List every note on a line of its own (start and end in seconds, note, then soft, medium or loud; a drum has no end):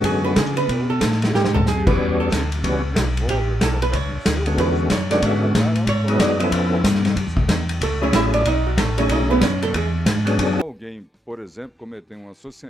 0.00 0.36 F#2 medium
0.00 0.34 D3 medium
0.00 0.35 G#3 medium
0.00 0.35 B3 medium
0.00 0.35 C#4 medium
0.00 0.35 F#4 medium
0.00 kick soft
0.00 ride medium
0.05 0.24 G#4 medium
0.24 0.36 B4 medium
0.36 0.68 C#3 medium
0.36 0.57 G#4 medium
0.36 kick soft
0.36 snare medium
0.36 hi-hat pedal soft
0.36 ride medium
0.57 0.87 B4 loud
0.57 ride soft
0.69 1.01 B2 medium
0.69 kick soft
0.69 ride medium
0.90 1.20 A4 medium
1.01 1.33 A2 medium
1.01 kick soft
1.01 snare medium
1.01 hi-hat pedal medium
1.01 ride medium
1.12 snare soft
1.22 snare soft
1.22 ride soft
1.34 1.66 G#2 medium
1.34 1.54 G4 medium
1.34 snare soft
1.44 snare medium
1.54 1.66 A4 loud
1.54 floor tom medium
1.66 1.99 F#2 medium
1.66 1.87 G#4 medium
1.66 snare soft
1.66 hi-hat pedal medium
1.87 2.29 E3 medium
1.87 2.29 G3 medium
1.87 2.29 B3 medium
1.87 2.30 C#4 medium
1.87 2.30 F#4 medium
1.87 2.17 B4 medium
1.87 kick medium
1.87 crash medium
1.99 2.30 E2 medium
1.99 kick soft
2.20 2.50 A4 medium
2.31 2.63 D2 medium
2.31 kick soft
2.31 snare medium
2.31 hi-hat pedal medium
2.31 ride medium
2.52 ride soft
2.64 2.95 C#2 medium
2.64 2.82 E3 medium
2.64 2.82 G3 medium
2.64 2.83 B3 medium
2.64 2.83 C#4 medium
2.64 2.83 F#4 medium
2.64 kick soft
2.64 ride medium
2.96 3.28 B1 medium
2.96 kick soft
2.96 snare medium
2.96 hi-hat pedal medium
2.96 ride medium
3.17 ride soft
3.28 3.60 A1 medium
3.28 3.60 G4 medium
3.28 kick soft
3.28 ride medium
3.61 3.93 B1 medium
3.61 3.82 A4 medium
3.61 kick soft
3.61 snare medium
3.61 hi-hat pedal medium
3.61 ride medium
3.82 3.95 B4 medium
3.82 ride soft
3.93 4.11 C#2 medium
3.93 4.27 C#5 medium
3.93 kick soft
3.93 ride medium
4.12 4.19 C#2 soft
4.25 4.57 D2 medium
4.25 kick soft
4.25 snare medium
4.25 hi-hat pedal medium
4.25 ride medium
4.46 4.88 D3 medium
4.46 4.89 G#3 medium
4.46 4.88 B3 medium
4.46 4.89 C#4 medium
4.46 4.89 F#4 medium
4.46 ride soft
4.58 4.89 E2 medium
4.58 4.89 B4 medium
4.58 kick soft
4.58 ride medium
4.90 5.22 F#2 medium
4.90 5.11 C#5 medium
4.90 kick soft
4.90 snare medium
4.90 hi-hat pedal medium
4.90 ride medium
5.11 5.53 D3 medium
5.11 5.53 G#3 medium
5.11 5.53 B3 medium
5.11 5.53 C#4 medium
5.11 5.53 F#4 medium
5.11 5.25 D5 medium
5.11 snare soft
5.11 ride medium
5.22 5.54 G#2 medium
5.22 5.56 E5 medium
5.22 kick soft
5.22 ride medium
5.55 5.86 A2 medium
5.55 kick soft
5.55 snare medium
5.55 hi-hat pedal medium
5.55 ride medium
5.75 ride soft
5.86 6.18 G#2 medium
5.86 6.18 C#5 medium
5.86 kick soft
5.86 ride medium
6.08 6.38 F#3 medium
6.08 6.38 G#3 medium
6.08 6.38 B3 medium
6.08 6.38 D#4 medium
6.08 6.38 G#4 medium
6.08 ride soft
6.19 6.51 F#2 medium
6.19 6.39 D5 medium
6.19 kick soft
6.19 snare medium
6.19 hi-hat pedal medium
6.19 ride medium
6.39 6.82 F3 medium
6.39 6.82 B3 medium
6.39 6.82 C#4 medium
6.39 6.82 E4 medium
6.39 6.82 A4 medium
6.39 6.52 D#5 medium
6.39 ride medium
6.51 6.83 F2 medium
6.51 6.84 F5 medium
6.51 kick soft
6.51 ride medium
6.84 7.15 G2 medium
6.84 kick soft
6.84 snare medium
6.84 hi-hat pedal medium
6.84 ride medium
6.95 snare soft
7.05 snare soft
7.05 ride soft
7.16 7.27 F#2 medium
7.16 kick soft
7.16 ride medium
7.27 7.38 E2 medium
7.37 7.48 C#2 medium
7.37 kick soft
7.48 7.80 E2 medium
7.48 kick soft
7.48 snare medium
7.48 hi-hat pedal medium
7.48 ride medium
7.69 ride medium
7.81 8.13 C#2 medium
7.81 8.02 A3 medium
7.81 8.02 A4 medium
7.81 kick soft
7.81 ride medium
8.01 8.43 F#3 medium
8.01 8.44 A3 medium
8.01 8.44 C#4 medium
8.01 8.14 C#4 medium
8.01 8.44 E4 medium
8.01 8.44 G#4 medium
8.01 8.14 C#5 medium
8.13 8.45 A1 loud
8.13 8.34 E4 medium
8.13 8.34 E5 loud
8.13 kick soft
8.13 snare medium
8.13 hi-hat pedal soft
8.13 ride medium
8.33 8.46 D4 medium
8.33 8.45 D5 medium
8.33 ride soft
8.45 8.77 B1 medium
8.45 8.66 D#4 medium
8.45 8.66 D#5 medium
8.45 kick soft
8.45 ride medium
8.67 8.78 F#3 soft
8.67 8.78 F#4 medium
8.77 9.09 A1 medium
8.77 8.99 A3 medium
8.77 8.98 A4 medium
8.77 kick soft
8.77 snare medium
8.77 hi-hat pedal medium
8.77 ride medium
8.98 9.40 F#3 medium
8.98 9.40 A3 medium
8.98 9.10 C#4 medium
8.98 9.40 C#4 medium
8.98 9.41 D#4 medium
8.98 9.41 G#4 medium
8.98 9.10 C#5 medium
8.98 ride medium
9.09 9.41 B1 medium
9.09 9.31 D#4 medium
9.09 9.31 D#5 medium
9.09 kick soft
9.09 ride medium
9.30 9.42 B3 medium
9.30 9.42 B4 loud
9.41 9.73 F#2 medium
9.41 9.63 C#4 medium
9.41 9.62 C#5 loud
9.41 kick soft
9.41 snare medium
9.41 hi-hat pedal medium
9.41 ride medium
9.62 9.75 A3 medium
9.62 9.75 A4 loud
9.62 ride soft
9.74 10.06 E2 medium
9.74 9.88 G#3 medium
9.74 9.88 G#4 medium
9.74 kick soft
9.74 ride medium
10.06 10.38 G#2 medium
10.06 kick soft
10.06 snare medium
10.06 hi-hat pedal medium
10.06 ride medium
10.25 10.62 F#3 medium
10.25 10.62 B3 medium
10.25 10.62 C#4 medium
10.25 10.62 D4 medium
10.25 10.62 G#4 medium
10.25 ride medium
10.38 10.62 F#2 medium
10.38 kick soft
10.38 ride medium